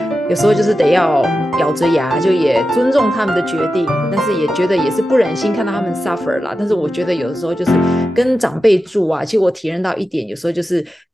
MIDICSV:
0, 0, Header, 1, 2, 480
1, 0, Start_track
1, 0, Key_signature, -1, "major"
1, 0, Tempo, 574163
1, 347, Time_signature, 6, 3, 24, 8
1, 2269, Tempo, 589391
1, 3709, Tempo, 631579
1, 7180, End_track
2, 0, Start_track
2, 0, Title_t, "Grand piano"
2, 0, Program_c, 0, 0
2, 0, Note_on_c, 0, 57, 55
2, 0, Note_on_c, 0, 64, 67
2, 0, Note_on_c, 0, 76, 88
2, 88, Note_on_c, 0, 74, 84
2, 91, Note_off_c, 0, 64, 0
2, 95, Note_off_c, 0, 76, 0
2, 96, Note_on_c, 0, 62, 64
2, 102, Note_off_c, 0, 57, 0
2, 210, Note_on_c, 0, 65, 60
2, 322, Note_off_c, 0, 65, 0
2, 322, Note_on_c, 0, 77, 98
2, 324, Note_off_c, 0, 62, 0
2, 332, Note_on_c, 0, 50, 67
2, 334, Note_on_c, 0, 65, 69
2, 337, Note_off_c, 0, 74, 0
2, 450, Note_on_c, 0, 59, 56
2, 456, Note_off_c, 0, 50, 0
2, 572, Note_on_c, 0, 67, 60
2, 585, Note_off_c, 0, 59, 0
2, 675, Note_off_c, 0, 65, 0
2, 683, Note_off_c, 0, 67, 0
2, 684, Note_on_c, 0, 59, 57
2, 686, Note_on_c, 0, 79, 90
2, 694, Note_off_c, 0, 77, 0
2, 696, Note_on_c, 0, 67, 76
2, 803, Note_on_c, 0, 77, 98
2, 811, Note_on_c, 0, 62, 57
2, 812, Note_off_c, 0, 67, 0
2, 815, Note_on_c, 0, 65, 76
2, 816, Note_off_c, 0, 79, 0
2, 821, Note_off_c, 0, 59, 0
2, 937, Note_on_c, 0, 67, 58
2, 945, Note_off_c, 0, 62, 0
2, 954, Note_off_c, 0, 77, 0
2, 1032, Note_off_c, 0, 67, 0
2, 1033, Note_on_c, 0, 79, 100
2, 1042, Note_on_c, 0, 52, 78
2, 1043, Note_off_c, 0, 65, 0
2, 1044, Note_on_c, 0, 67, 75
2, 1168, Note_on_c, 0, 60, 60
2, 1170, Note_off_c, 0, 52, 0
2, 1187, Note_off_c, 0, 79, 0
2, 1273, Note_off_c, 0, 67, 0
2, 1277, Note_on_c, 0, 84, 110
2, 1285, Note_on_c, 0, 67, 62
2, 1286, Note_on_c, 0, 72, 73
2, 1303, Note_off_c, 0, 60, 0
2, 1411, Note_on_c, 0, 60, 57
2, 1423, Note_off_c, 0, 67, 0
2, 1430, Note_off_c, 0, 84, 0
2, 1520, Note_off_c, 0, 72, 0
2, 1525, Note_on_c, 0, 82, 110
2, 1537, Note_on_c, 0, 70, 72
2, 1538, Note_on_c, 0, 67, 56
2, 1546, Note_off_c, 0, 60, 0
2, 1658, Note_on_c, 0, 60, 60
2, 1669, Note_off_c, 0, 67, 0
2, 1751, Note_off_c, 0, 82, 0
2, 1762, Note_on_c, 0, 81, 109
2, 1765, Note_off_c, 0, 70, 0
2, 1774, Note_on_c, 0, 53, 76
2, 1778, Note_on_c, 0, 69, 84
2, 1783, Note_off_c, 0, 60, 0
2, 1882, Note_on_c, 0, 60, 58
2, 1897, Note_off_c, 0, 53, 0
2, 2016, Note_on_c, 0, 65, 66
2, 2021, Note_off_c, 0, 60, 0
2, 2117, Note_off_c, 0, 69, 0
2, 2135, Note_off_c, 0, 81, 0
2, 2137, Note_on_c, 0, 60, 60
2, 2137, Note_on_c, 0, 82, 103
2, 2148, Note_off_c, 0, 65, 0
2, 2148, Note_on_c, 0, 70, 72
2, 2250, Note_on_c, 0, 81, 100
2, 2255, Note_on_c, 0, 65, 62
2, 2260, Note_off_c, 0, 70, 0
2, 2263, Note_off_c, 0, 82, 0
2, 2263, Note_on_c, 0, 69, 73
2, 2269, Note_off_c, 0, 60, 0
2, 2379, Note_on_c, 0, 60, 53
2, 2386, Note_off_c, 0, 65, 0
2, 2397, Note_off_c, 0, 81, 0
2, 2483, Note_off_c, 0, 60, 0
2, 2485, Note_off_c, 0, 69, 0
2, 2488, Note_on_c, 0, 84, 112
2, 2495, Note_on_c, 0, 60, 71
2, 2496, Note_on_c, 0, 72, 80
2, 2606, Note_off_c, 0, 60, 0
2, 2618, Note_on_c, 0, 60, 59
2, 2721, Note_off_c, 0, 72, 0
2, 2729, Note_on_c, 0, 89, 115
2, 2734, Note_off_c, 0, 84, 0
2, 2734, Note_on_c, 0, 67, 64
2, 2735, Note_on_c, 0, 77, 85
2, 2746, Note_off_c, 0, 60, 0
2, 2857, Note_on_c, 0, 60, 59
2, 2863, Note_off_c, 0, 67, 0
2, 2876, Note_off_c, 0, 89, 0
2, 2960, Note_off_c, 0, 77, 0
2, 2976, Note_on_c, 0, 88, 90
2, 2985, Note_off_c, 0, 60, 0
2, 2987, Note_on_c, 0, 64, 61
2, 2990, Note_on_c, 0, 76, 69
2, 3097, Note_on_c, 0, 67, 63
2, 3110, Note_off_c, 0, 64, 0
2, 3209, Note_off_c, 0, 76, 0
2, 3214, Note_on_c, 0, 86, 105
2, 3218, Note_off_c, 0, 88, 0
2, 3219, Note_off_c, 0, 67, 0
2, 3224, Note_on_c, 0, 50, 77
2, 3227, Note_on_c, 0, 74, 81
2, 3339, Note_off_c, 0, 50, 0
2, 3340, Note_on_c, 0, 58, 64
2, 3361, Note_off_c, 0, 86, 0
2, 3449, Note_off_c, 0, 74, 0
2, 3455, Note_on_c, 0, 84, 116
2, 3463, Note_on_c, 0, 70, 66
2, 3467, Note_on_c, 0, 72, 86
2, 3468, Note_off_c, 0, 58, 0
2, 3582, Note_on_c, 0, 58, 53
2, 3591, Note_off_c, 0, 70, 0
2, 3693, Note_off_c, 0, 72, 0
2, 3704, Note_off_c, 0, 84, 0
2, 3709, Note_on_c, 0, 82, 99
2, 3713, Note_off_c, 0, 58, 0
2, 3716, Note_on_c, 0, 62, 55
2, 3717, Note_on_c, 0, 70, 78
2, 3815, Note_off_c, 0, 70, 0
2, 3827, Note_on_c, 0, 70, 60
2, 3834, Note_off_c, 0, 62, 0
2, 3934, Note_on_c, 0, 81, 104
2, 3942, Note_off_c, 0, 82, 0
2, 3943, Note_off_c, 0, 70, 0
2, 3943, Note_on_c, 0, 60, 70
2, 3943, Note_on_c, 0, 69, 79
2, 4050, Note_off_c, 0, 60, 0
2, 4062, Note_on_c, 0, 60, 57
2, 4179, Note_on_c, 0, 70, 57
2, 4185, Note_off_c, 0, 60, 0
2, 4263, Note_off_c, 0, 81, 0
2, 4273, Note_off_c, 0, 69, 0
2, 4293, Note_on_c, 0, 79, 86
2, 4297, Note_on_c, 0, 60, 54
2, 4304, Note_off_c, 0, 70, 0
2, 4305, Note_on_c, 0, 67, 68
2, 4412, Note_off_c, 0, 67, 0
2, 4414, Note_off_c, 0, 79, 0
2, 4418, Note_on_c, 0, 76, 92
2, 4422, Note_off_c, 0, 60, 0
2, 4424, Note_on_c, 0, 64, 70
2, 4424, Note_on_c, 0, 67, 53
2, 4539, Note_on_c, 0, 70, 57
2, 4545, Note_off_c, 0, 67, 0
2, 4643, Note_off_c, 0, 64, 0
2, 4656, Note_off_c, 0, 76, 0
2, 4657, Note_off_c, 0, 70, 0
2, 4661, Note_on_c, 0, 77, 81
2, 4669, Note_on_c, 0, 53, 69
2, 4669, Note_on_c, 0, 65, 60
2, 4779, Note_on_c, 0, 60, 51
2, 4780, Note_off_c, 0, 53, 0
2, 4905, Note_off_c, 0, 60, 0
2, 4905, Note_on_c, 0, 69, 62
2, 5019, Note_on_c, 0, 60, 54
2, 5030, Note_off_c, 0, 69, 0
2, 5130, Note_off_c, 0, 65, 0
2, 5141, Note_on_c, 0, 65, 49
2, 5149, Note_off_c, 0, 60, 0
2, 5269, Note_on_c, 0, 69, 51
2, 5271, Note_off_c, 0, 65, 0
2, 5388, Note_on_c, 0, 53, 59
2, 5391, Note_off_c, 0, 77, 0
2, 5396, Note_off_c, 0, 69, 0
2, 5507, Note_off_c, 0, 53, 0
2, 5512, Note_on_c, 0, 60, 55
2, 5632, Note_on_c, 0, 69, 55
2, 5641, Note_off_c, 0, 60, 0
2, 5755, Note_on_c, 0, 60, 54
2, 5763, Note_off_c, 0, 69, 0
2, 5882, Note_on_c, 0, 65, 54
2, 5886, Note_off_c, 0, 60, 0
2, 6001, Note_on_c, 0, 69, 57
2, 6011, Note_off_c, 0, 65, 0
2, 6123, Note_off_c, 0, 69, 0
2, 6128, Note_on_c, 0, 41, 97
2, 6129, Note_on_c, 0, 48, 81
2, 6129, Note_on_c, 0, 57, 88
2, 6131, Note_on_c, 0, 60, 85
2, 6136, Note_on_c, 0, 65, 81
2, 6136, Note_on_c, 0, 69, 83
2, 6391, Note_off_c, 0, 41, 0
2, 6391, Note_off_c, 0, 48, 0
2, 6391, Note_off_c, 0, 57, 0
2, 6392, Note_off_c, 0, 60, 0
2, 6395, Note_off_c, 0, 65, 0
2, 6395, Note_off_c, 0, 69, 0
2, 7180, End_track
0, 0, End_of_file